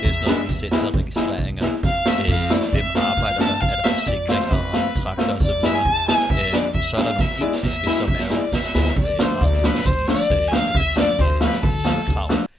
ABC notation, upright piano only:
X:1
M:4/4
L:1/16
Q:1/4=135
K:none
V:1 name="Upright piano"
z2 [^G,B,D] z3 [G,B,E] z3 [G,B,E] z3 [G,B,E] z | z2 [A,CF] z3 [A,CE] z3 [A,CF] z3 [A,CD] z | z2 [A,CF] z3 [A,CF] z3 [A,CF] z3 [A,CF] z | z2 [^G,B,E] z3 [G,B,E] z3 [G,B,D] z3 [G,B,D] z |
z2 [^G,B,E] z3 [G,B,E] z3 [G,B,E] z3 [G,B,E] z | z2 [F,A,D] z3 [F,A,D] z3 [F,A,D] z3 [F,A,D] z | z2 [F,A,D] z3 [F,A,F] z3 [F,A,F] z3 [F,A,D] z |]